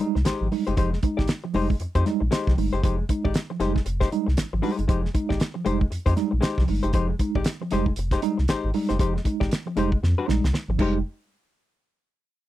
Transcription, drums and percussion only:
0.00 closed hi-hat medium
0.16 snare soft
0.25 snare loud
0.25 closed hi-hat loud
0.52 open hi-hat medium
0.67 closed hi-hat medium
0.77 kick loud
0.77 closed hi-hat medium
0.93 snare soft
1.03 kick loud
1.03 closed hi-hat medium
1.19 kick medium
1.19 snare soft
1.28 snare loud
1.28 closed hi-hat loud
1.54 open hi-hat medium
1.70 kick medium
1.80 closed hi-hat medium
1.95 kick medium
1.95 closed hi-hat soft
2.06 snare soft
2.06 closed hi-hat medium
2.32 snare loud
2.32 closed hi-hat loud
2.47 kick loud
2.47 snare soft
2.58 open hi-hat medium
2.73 closed hi-hat medium
2.84 kick loud
2.84 closed hi-hat medium
3.09 kick medium
3.09 closed hi-hat medium
3.25 kick loud
3.34 snare loud
3.34 closed hi-hat loud
3.60 snare soft
3.60 closed hi-hat medium
3.76 kick medium
3.76 snare soft
3.86 closed hi-hat loud
4.01 kick medium
4.01 snare soft
4.01 closed hi-hat medium
4.12 closed hi-hat medium
4.28 snare soft
4.37 snare loud
4.37 closed hi-hat loud
4.63 open hi-hat medium
4.79 closed hi-hat medium
4.89 kick loud
4.89 closed hi-hat medium
5.05 snare soft
5.15 kick loud
5.15 closed hi-hat medium
5.30 kick medium
5.30 snare soft
5.40 snare loud
5.40 closed hi-hat loud
5.66 closed hi-hat medium
5.81 kick medium
5.92 closed hi-hat medium
6.06 kick loud
6.06 closed hi-hat medium
6.17 snare soft
6.17 closed hi-hat medium
6.42 snare loud
6.42 closed hi-hat medium
6.58 kick loud
6.58 snare soft
6.68 open hi-hat medium
6.83 closed hi-hat medium
6.93 kick loud
6.93 closed hi-hat medium
7.19 kick medium
7.19 closed hi-hat medium
7.35 kick loud
7.44 snare loud
7.44 closed hi-hat loud
7.71 snare soft
7.71 closed hi-hat medium
7.86 kick medium
7.96 closed hi-hat medium
8.11 kick medium
8.11 snare soft
8.11 closed hi-hat soft
8.22 closed hi-hat medium
8.38 snare soft
8.48 snare loud
8.48 closed hi-hat loud
8.74 open hi-hat medium
8.89 snare soft
8.89 closed hi-hat medium
8.99 kick loud
8.99 closed hi-hat medium
9.17 snare soft
9.25 kick medium
9.25 closed hi-hat medium
9.41 kick loud
9.41 snare soft
9.51 snare loud
9.51 closed hi-hat loud
9.77 closed hi-hat medium
9.92 kick medium
10.04 snare medium
10.29 snare medium
10.44 snare medium
10.54 snare medium
10.79 kick medium
10.79 crash medium

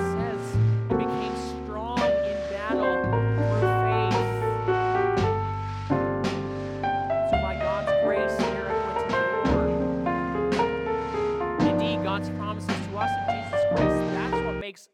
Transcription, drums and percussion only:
0.89 brush sweep soft
1.97 brush sweep soft
1.97 snare soft
1.97 hi-hat pedal soft
3.04 brush sweep soft
4.11 brush sweep soft
4.11 snare soft
4.11 hi-hat pedal soft
5.17 brush sweep soft
5.17 snare soft
6.24 brush sweep soft
6.24 snare soft
6.24 hi-hat pedal medium
7.32 brush sweep soft
8.39 brush sweep soft
8.39 snare soft
8.39 hi-hat pedal soft
9.09 snare soft
9.45 brush sweep soft
9.45 snare soft
10.52 brush sweep soft
10.52 snare soft
10.52 hi-hat pedal medium
11.60 brush sweep soft
11.60 snare soft
12.69 brush sweep soft
12.69 snare soft
12.69 hi-hat pedal soft
13.76 brush sweep soft
13.76 snare soft

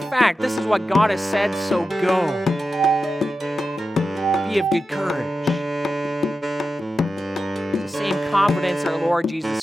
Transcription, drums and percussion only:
0.02 high bongo soft
0.21 high bongo medium
0.58 high bongo medium
0.77 high bongo soft
0.95 high bongo medium
0.95 low bongo loud
1.15 high bongo soft
1.33 high bongo medium
1.71 high bongo medium
2.09 high bongo medium
2.46 high bongo medium
2.46 low bongo medium
2.84 high bongo medium
3.03 high bongo soft
3.21 high bongo medium
3.58 high bongo medium
3.77 high bongo soft
3.96 high bongo medium
3.96 low bongo medium
4.15 high bongo soft
4.34 high bongo medium
4.72 high bongo medium
5.10 high bongo medium
5.47 high bongo medium
5.47 low bongo medium
5.85 high bongo medium
6.05 high bongo soft
6.23 high bongo medium
6.60 high bongo medium
6.79 high bongo soft
6.99 high bongo medium
6.99 low bongo medium
7.17 high bongo soft
7.36 high bongo medium
7.74 high bongo medium
8.11 high bongo medium
8.48 high bongo medium
8.48 low bongo medium
8.86 high bongo medium
9.06 high bongo soft
9.24 high bongo medium

